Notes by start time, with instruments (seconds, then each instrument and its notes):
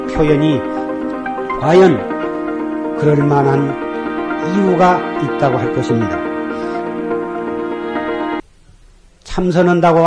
Already playing: analog synth bass C2, string section F3 A#3 D#4 G4, felt piano C4 D#4 G4
0.04 felt piano C4
0.15 felt piano D#4, synth arpeggio sound G5
0.27 felt piano G4, synth arpeggio sound C5
0.40 felt piano D#4
0.52 felt piano C4, synth arpeggio sound C5
0.64 felt piano D#4
0.77 felt piano G4, synth arpeggio sound G5
0.89 felt piano D#4, synth arpeggio sound C5
1.01 felt piano C4
1.13 felt piano D#4, synth arpeggio sound C5
1.26 felt piano C4, synth arpeggio sound G5
1.38 felt piano G4, synth arpeggio sound C5
1.50 felt piano G4, synth arpeggio sound C6
1.62 felt piano D#5
1.74 felt piano C4, synth arpeggio sound G5
1.86 felt piano C4
1.98 analog synth bass A#1, string section F3, felt piano A#3, synth arpeggio sound A#4
2.10 felt piano D#4
2.23 felt piano F4, synth arpeggio sound A#4
2.35 felt piano D#4
2.47 felt piano A#3, string section A#3, synth arpeggio sound F5
2.59 felt piano D#4, synth arpeggio sound A#4
2.71 felt piano F4
2.84 felt piano D#4, synth arpeggio sound A#4
2.96 felt piano A#3
3.08 felt piano D#4, synth arpeggio sound F5
3.20 felt piano F4, synth arpeggio sound A#4
3.29 felt piano D#4, string section G4
3.45 felt piano A#3, synth arpeggio sound A#4
3.57 felt piano D#4
3.69 felt piano F4, synth arpeggio sound F5
3.81 felt piano D#4, synth arpeggio sound A#4
3.93 felt piano A#3
4.05 felt piano D#4, synth arpeggio sound A#4
4.18 felt piano F4
4.30 felt piano D#4, synth arpeggio sound F5
4.42 felt piano A#3, synth arpeggio sound A#4
4.55 felt piano D#4
4.67 felt piano F4, synth arpeggio sound A#4
4.79 felt piano D#4
4.91 felt piano A#3, synth arpeggio sound F5
5.03 felt piano D#4, synth arpeggio sound A#4
5.16 felt piano F4
5.28 felt piano D#4, synth arpeggio sound A#4
5.40 felt piano A#3
5.52 felt piano D#4, synth arpeggio sound F5
5.65 felt piano F4, synth arpeggio sound A#4
5.77 felt piano D#4
5.89 felt piano A#3, synth arpeggio sound A#4
6.01 felt piano D#4
6.13 felt piano F4, synth arpeggio sound F5
6.25 felt piano D#4, synth arpeggio sound A#4
6.38 felt piano A#3
6.50 felt piano D#4, synth arpeggio sound A#4
6.62 felt piano F4
6.74 felt piano D#4, synth arpeggio sound F5
6.86 felt piano A#3, synth arpeggio sound A#4
6.98 felt piano D#4
7.10 felt piano F4, synth arpeggio sound A#4
7.22 felt piano D#4, string section G#4
7.34 felt piano A#3, synth arpeggio sound F5
7.47 felt piano D#4, synth arpeggio sound A#4
7.59 felt piano F4
7.71 felt piano D#4, synth arpeggio sound A#4
7.83 felt piano A#3
7.95 felt piano D#4, synth arpeggio sound F5
8.08 felt piano F4, synth arpeggio sound A#4
8.20 felt piano D#4
8.32 felt piano A#3, synth arpeggio sound A#4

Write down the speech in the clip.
표현이 과연 그럴 만한 이유가 있다고 할 것입니다. 참선한다고